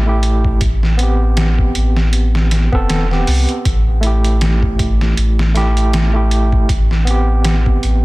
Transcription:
0.00 0.59 A1 medium
0.06 0.60 A3 medium
0.06 0.60 E4 medium
0.06 0.61 G4 medium
0.23 closed hi-hat medium
0.45 kick medium
0.61 1.73 A1 loud
0.61 kick loud
0.61 closed hi-hat medium
0.83 snare soft
0.98 2.67 B3 medium
0.98 2.68 C4 medium
0.98 closed hi-hat medium
1.03 2.70 G4 medium
1.37 snare loud
1.37 closed hi-hat medium
1.59 kick medium
1.75 2.69 A1 medium
1.75 closed hi-hat medium
1.97 snare soft
2.13 closed hi-hat medium
2.35 snare soft
2.51 snare medium
2.51 closed hi-hat medium
2.72 3.25 E1 medium
2.72 3.06 B3 medium
2.72 3.06 C4 medium
2.72 3.07 A4 medium
2.72 kick medium
2.90 snare loud
2.90 closed hi-hat medium
3.11 3.64 B3 medium
3.11 3.64 C4 medium
3.11 3.65 G4 medium
3.11 snare soft
3.27 3.46 C2 medium
3.27 open hi-hat medium
3.49 closed hi-hat soft
3.65 4.76 A1 loud
3.65 kick loud
3.65 closed hi-hat medium
4.01 5.50 A3 medium
4.01 5.52 E4 medium
4.01 closed hi-hat medium
4.06 5.53 G4 medium
4.24 closed hi-hat soft
4.41 snare loud
4.41 closed hi-hat medium
4.63 kick medium
4.79 5.14 A1 medium
4.79 kick medium
4.79 closed hi-hat medium
5.01 snare soft
5.17 6.66 A1 medium
5.17 closed hi-hat medium
5.39 snare soft
5.54 6.09 A3 medium
5.54 6.10 E4 medium
5.54 6.11 G4 medium
5.54 snare soft
5.54 closed hi-hat medium
5.77 closed hi-hat soft
5.93 snare loud
5.93 closed hi-hat medium
6.13 6.67 A3 medium
6.13 6.68 E4 medium
6.13 6.68 G4 medium
6.31 closed hi-hat medium
6.52 kick medium
6.69 7.80 A1 medium
6.69 kick loud
6.69 closed hi-hat medium
6.91 snare soft
7.05 8.04 B3 medium
7.05 8.04 C4 medium
7.05 closed hi-hat medium
7.10 8.04 G4 medium
7.45 snare loud
7.45 closed hi-hat medium
7.66 kick medium
7.83 8.04 A1 medium
7.83 closed hi-hat medium

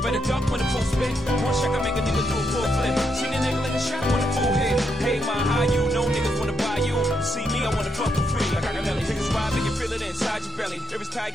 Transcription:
0.00 0.14 C2 medium
0.00 0.21 C3 medium
0.00 0.41 G3 medium
0.00 0.75 E4 medium
0.00 1.24 C5 medium
0.00 1.25 G5 medium
0.07 0.57 C4 medium
0.07 1.07 C5 medium
0.23 0.54 C2 medium
0.23 0.55 E3 medium
0.42 1.27 G3 medium
0.58 0.88 B1 medium
0.58 0.89 G2 medium
0.58 0.92 C4 soft
0.58 0.79 G5 loud
0.76 1.10 E4 medium
0.76 0.93 E5 medium
0.93 1.22 A1 medium
0.93 1.24 E3 medium
0.93 1.26 C4 medium
0.93 1.19 C5 medium
1.11 1.28 E4 medium
1.26 1.76 G1 medium
1.26 1.58 G2 medium
1.26 1.61 D3 medium
1.26 1.78 B3 medium
1.26 1.44 D4 medium
1.26 2.14 G4 medium
1.26 1.33 B4 medium
1.26 1.47 C5 medium
1.26 1.53 E5 medium
1.26 2.64 G5 medium
1.45 1.95 D4 medium
1.45 1.77 B4 medium
1.45 2.63 B4 medium
1.53 2.64 D5 medium
1.62 1.93 D3 medium
1.79 2.63 B3 medium
1.79 2.14 E5 medium
1.96 2.44 D2 medium
1.96 2.27 G2 medium
1.96 2.63 D4 medium
2.14 3.51 G4 medium
2.14 2.30 D5 medium
2.31 2.47 A2 medium
2.31 2.63 D5 medium
2.48 2.65 B2 medium
2.64 3.13 C2 medium
2.64 2.96 C3 medium
2.64 4.00 C5 medium
2.64 2.90 D5 medium
2.64 3.63 E5 medium
2.64 4.01 G5 medium
2.83 3.33 C4 medium
2.90 4.01 E5 medium
3.00 3.30 E3 medium
3.15 4.04 G3 medium
3.15 3.32 G5 medium
3.33 3.82 G1 medium
3.33 3.64 G2 medium
3.33 3.67 C4 medium
3.33 3.52 A5 medium
3.50 3.84 E4 medium
3.50 3.67 E5 medium
3.67 3.98 E3 medium
3.67 4.00 C4 medium
3.67 3.93 E5 medium
3.85 4.02 E4 medium
4.02 4.50 G1 medium
4.02 4.33 G2 medium
4.02 4.35 D3 medium
4.02 7.54 B3 medium
4.02 5.21 D4 medium
4.02 4.88 G4 medium
4.02 4.22 C5 medium
4.02 4.17 D5 medium
4.02 4.28 E5 medium
4.02 6.74 G5 medium
4.19 6.74 B4 medium
4.19 4.36 D5 medium
4.28 6.74 D5 medium
4.36 4.67 D3 medium
4.36 4.72 G5 medium
4.70 5.19 D2 medium
4.70 5.01 G2 medium
4.70 4.75 B4 medium
4.87 6.24 G4 medium
4.87 5.04 D5 medium
5.03 5.35 D3 medium
5.03 5.09 B4 medium
5.21 5.40 D4 medium
5.21 5.36 D5 medium
5.37 5.88 G1 medium
5.37 5.70 G2 medium
5.37 6.60 D4 medium
5.37 5.56 D5 loud
5.55 6.55 B4 medium
5.74 6.04 D3 medium
6.07 6.56 D2 medium
6.07 6.38 G2 medium
6.07 6.27 A#4 medium
6.25 7.63 G4 medium
6.25 6.42 G4 medium
6.43 6.73 D3 medium
6.60 6.77 D4 medium
6.76 7.25 G1 medium
6.76 7.07 G2 medium
6.76 7.97 D4 soft
6.76 6.82 B4 medium
6.93 7.11 B4 medium
7.11 7.41 D3 medium
7.11 7.45 E5 medium
7.45 7.94 D2 medium
7.45 7.76 G2 medium
7.45 7.63 D5 medium
7.63 9.01 G4 medium
7.63 7.98 E5 medium
7.80 8.11 D3 medium
7.98 8.12 D4 medium
7.98 8.14 D5 medium
8.14 8.63 G1 medium
8.14 8.45 G2 medium
8.14 9.50 D4 medium
8.14 9.14 D5 medium
8.49 8.79 D3 medium
8.66 9.03 G5 medium
8.83 9.31 D2 medium
8.83 9.14 G2 medium
9.01 9.50 G4 medium
9.01 9.17 E5 medium
9.16 9.33 A2 medium
9.16 9.42 D5 medium
9.33 9.50 B2 medium
9.51 9.67 C2 medium
9.51 9.66 C3 medium
9.51 9.67 E3 medium
9.51 9.67 G3 medium
9.51 9.67 C4 soft
9.51 9.68 E4 soft
9.51 9.67 C5 medium
9.51 9.68 C5 medium

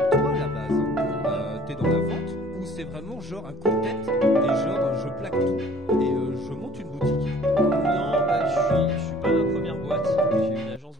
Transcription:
0.00 0.15 F#2 medium
0.00 0.15 A3 medium
0.00 0.15 C#4 medium
0.00 0.15 F#4 medium
0.00 0.13 C#5 medium
0.00 0.15 F#5 medium
0.00 0.15 A5 loud
0.12 0.67 D2 medium
0.12 0.96 A4 medium
0.69 1.81 A3 soft
0.69 1.81 D4 soft
0.69 1.82 F4 medium
0.97 1.26 E5 medium
1.24 1.84 D5 medium
1.81 3.59 E2 soft
1.81 3.60 G3 soft
1.81 3.61 B3 soft
1.81 3.61 E4 soft
1.81 3.05 B4 medium
3.65 4.22 A2 medium
3.65 4.09 A4 medium
4.08 4.22 B4 medium
4.21 5.31 A3 soft
4.21 5.31 C#4 soft
4.21 5.32 E4 soft
4.21 4.36 C#5 medium
4.35 4.50 D5 medium
4.49 4.78 E5 medium
4.76 5.34 C#5 medium
5.33 5.89 F#2 medium
5.33 5.90 B4 medium
5.89 6.99 A3 soft
5.89 6.99 C#4 soft
5.89 6.99 F#4 soft
5.89 6.74 A4 medium
7.01 7.56 D2 medium
7.01 7.44 B4 medium
7.43 7.58 C#5 medium
7.57 8.66 A3 soft
7.57 8.66 D4 soft
7.57 8.66 F4 soft
7.57 7.72 D5 medium
7.72 7.86 E5 medium
7.85 8.14 F5 medium
8.13 8.28 D5 medium
8.28 8.42 F5 medium
8.41 8.55 E5 medium
8.56 8.70 D5 medium
8.70 9.23 E2 medium
8.70 9.24 C#5 medium
9.24 10.29 G3 soft
9.24 10.30 B3 soft
9.24 10.30 E4 soft
9.24 9.92 B4 medium
9.91 10.05 D5 medium
10.04 10.19 C#5 medium
10.18 10.33 D5 medium
10.31 10.76 A2 soft
10.31 10.76 C#5 medium

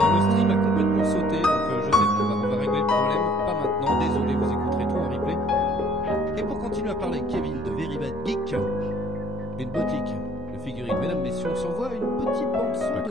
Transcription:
0.00 1.89 G1 medium
0.00 1.90 G2 medium
0.00 1.44 A#5 loud
0.28 0.65 A#3 medium
0.52 0.89 A#4 medium
0.76 1.13 D#4 medium
0.99 1.36 D#5 medium
1.23 1.60 A#4 medium
1.44 1.85 D#5 medium
1.44 1.93 D#6 loud
1.72 1.95 A#4 medium
1.93 3.86 G#2 medium
1.93 2.89 C#6 loud
2.20 2.57 G#3 medium
2.43 2.81 B4 medium
2.67 3.05 G#4 medium
2.89 3.30 D#5 medium
2.89 3.38 B5 loud
3.15 3.54 G#4 medium
3.39 3.79 D#5 medium
3.64 3.89 G#4 medium
3.86 6.05 E1 medium
3.86 6.05 E2 medium
3.86 5.47 A#5 loud
4.16 4.56 G#3 medium
4.42 4.83 G#4 medium
4.67 5.10 C#4 medium
4.95 5.38 C#5 medium
5.23 5.67 G#4 soft
5.49 5.98 C#5 soft
5.49 6.09 G#5 medium
5.79 6.09 G#4 soft
6.07 7.29 D#2 medium
6.07 7.31 D#5 medium
6.42 6.91 G#3 soft
6.72 7.20 G#4 soft
7.03 7.33 B3 soft
7.33 8.53 D#2 medium
7.63 8.13 G3 soft
7.95 8.44 A#4 soft
8.26 8.56 G4 soft
8.53 9.73 G#1 medium
8.53 9.75 B4 medium
9.74 10.87 G#3 soft
9.74 10.88 B3 soft
9.74 10.88 G#4 soft
9.74 10.90 D#5 medium
10.89 11.98 B1 medium
10.89 11.45 C#5 medium
11.45 12.27 B4 medium
12.01 13.07 G#3 soft
12.01 13.07 B3 soft
12.01 13.07 G#4 soft
12.26 12.55 C#5 medium
12.54 12.83 E5 medium
12.81 13.07 D#5 medium

